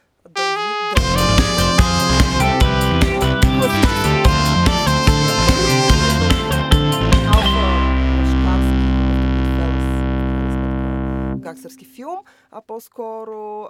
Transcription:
0.36 0.57 G4 medium
0.56 0.95 G#4 medium
0.95 1.23 F1 medium
0.95 2.38 F3 medium
0.95 1.17 C5 loud
0.95 1.38 C5 medium
0.95 kick loud
0.95 closed hi-hat medium
1.16 2.19 G#4 medium
1.16 1.81 D5 loud
1.16 closed hi-hat medium
1.28 1.45 G#1 medium
1.38 1.58 G#4 medium
1.38 kick loud
1.38 snare loud
1.38 closed hi-hat medium
1.57 1.67 F1 medium
1.57 3.01 C4 medium
1.57 1.78 C5 medium
1.57 closed hi-hat medium
1.78 1.96 F2 loud
1.78 2.38 F4 medium
1.78 2.19 G#4 medium
1.78 2.43 C5 loud
1.78 kick loud
1.78 closed hi-hat medium
1.99 2.38 C3 medium
1.99 closed hi-hat medium
2.09 2.36 C2 medium
2.20 2.38 G#4 medium
2.20 2.40 C5 medium
2.20 kick loud
2.20 snare loud
2.20 closed hi-hat medium
2.39 2.48 C2 medium
2.39 3.43 C3 medium
2.39 2.61 G4 medium
2.39 2.61 A4 medium
2.39 closed hi-hat medium
2.60 2.88 C2 medium
2.60 3.20 E4 medium
2.60 3.00 G4 medium
2.60 3.02 B4 medium
2.60 kick loud
2.60 closed hi-hat medium
2.81 closed hi-hat medium
2.91 3.09 E2 medium
3.01 4.04 G3 medium
3.01 3.22 G4 medium
3.01 kick loud
3.01 snare loud
3.01 closed hi-hat medium
3.21 3.31 C2 medium
3.21 3.63 E4 soft
3.21 3.43 B4 medium
3.21 closed hi-hat medium
3.42 4.04 G2 medium
3.42 3.61 C3 loud
3.42 3.84 G4 medium
3.42 kick loud
3.42 closed hi-hat medium
3.62 3.84 E4 medium
3.62 closed hi-hat medium
3.69 3.85 G4 medium
3.73 4.00 G2 medium
3.83 4.03 E4 medium
3.83 4.05 B4 medium
3.83 kick loud
3.83 snare loud
3.83 closed hi-hat medium
3.87 4.24 A4 medium
4.04 4.13 D2 medium
4.04 5.66 D3 medium
4.04 4.66 A3 medium
4.04 4.87 C4 medium
4.04 4.26 F4 medium
4.04 4.25 G4 medium
4.04 closed hi-hat medium
4.24 4.52 D2 medium
4.24 5.28 F4 medium
4.24 4.66 C5 medium
4.24 4.69 C5 medium
4.24 kick loud
4.24 closed hi-hat medium
4.45 closed hi-hat medium
4.56 4.74 F2 medium
4.66 5.66 A3 medium
4.66 4.87 A4 medium
4.66 4.88 D5 loud
4.66 kick loud
4.66 snare loud
4.66 closed hi-hat medium
4.86 4.95 D2 medium
4.86 5.49 C4 medium
4.86 5.07 C5 medium
4.86 7.12 C5 loud
4.86 closed hi-hat medium
5.06 5.66 A2 medium
5.06 5.25 D3 medium
5.06 5.47 A4 medium
5.06 kick loud
5.06 closed hi-hat medium
5.28 5.67 F4 medium
5.28 closed hi-hat medium
5.38 5.64 A1 medium
5.48 6.51 C4 medium
5.48 5.68 C5 medium
5.48 kick loud
5.48 snare loud
5.48 closed hi-hat medium
5.67 5.77 C3 medium
5.67 7.30 D3 medium
5.67 5.88 G4 medium
5.67 closed hi-hat medium
5.88 6.16 D2 medium
5.88 6.91 F4 medium
5.88 6.29 C5 medium
5.88 kick medium
5.88 closed hi-hat medium
6.10 closed hi-hat medium
6.19 6.37 F2 medium
6.30 7.30 A3 medium
6.30 6.51 A4 medium
6.30 kick loud
6.30 snare loud
6.30 closed hi-hat medium
6.50 6.59 D2 medium
6.50 7.12 C4 medium
6.50 6.71 C5 medium
6.50 closed hi-hat medium
6.71 7.30 A2 medium
6.71 6.89 D3 medium
6.71 7.12 A4 medium
6.71 kick loud
6.71 closed hi-hat medium
6.92 7.30 F4 medium
6.92 closed hi-hat medium
7.00 7.10 A1 medium
7.12 7.30 A1 medium
7.12 7.33 C4 medium
7.12 7.32 C5 medium
7.12 kick loud
7.12 snare medium
7.33 11.31 C2 medium
7.33 11.37 C3 medium
7.33 kick loud
7.33 crash medium
7.38 7.42 E5 medium
7.38 7.45 G5 medium
7.44 11.46 G3 medium
7.44 11.44 C6 medium
7.54 11.56 E4 medium
7.64 11.66 G4 soft

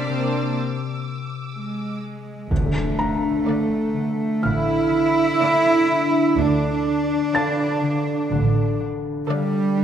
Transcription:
0.00 2.55 C4 soft
0.00 0.57 D5 soft
0.00 1.99 D6 soft
0.00 0.42 F6 soft
0.08 0.17 C3 soft
0.08 2.55 C3 soft
0.08 0.56 A#3 soft
0.08 0.56 C4 soft
0.08 0.56 D4 soft
0.08 0.56 C5 soft
0.42 1.98 E6 soft
1.53 2.46 G#3 soft
2.50 3.29 D2 soft
2.50 3.47 D3 soft
2.50 4.44 A3 medium
2.50 impact medium
2.99 5.88 D4 soft
2.99 5.85 A#5 soft
3.47 3.94 D3 soft
3.47 4.21 A3 soft
3.47 4.21 D5 soft
3.47 4.21 F5 soft
3.96 4.43 D3 soft
4.43 5.23 A1 soft
4.43 4.91 D3 medium
4.43 6.37 E4 medium
4.43 7.30 F6 soft
4.93 5.40 D3 soft
5.41 6.36 D3 soft
5.41 6.15 A3 soft
5.41 6.15 D5 soft
5.41 6.15 F5 soft
5.89 6.85 D4 soft
6.37 7.16 D2 medium
6.37 7.33 D3 medium
6.37 8.79 D4 medium
6.86 9.76 D4 soft
7.34 7.81 D3 soft
7.34 8.08 A4 soft
7.34 8.08 D5 soft
7.34 8.09 F5 soft
7.34 9.84 A5 soft
7.34 9.84 A6 soft
7.83 8.30 D3 soft
8.32 9.10 A1 medium
8.32 8.79 D3 medium
8.80 9.27 D3 soft
9.28 9.84 D3 soft
9.28 9.84 G3 medium
9.28 9.84 A4 medium
9.28 9.84 D5 medium
9.28 9.84 F5 soft
9.77 9.84 D4 soft

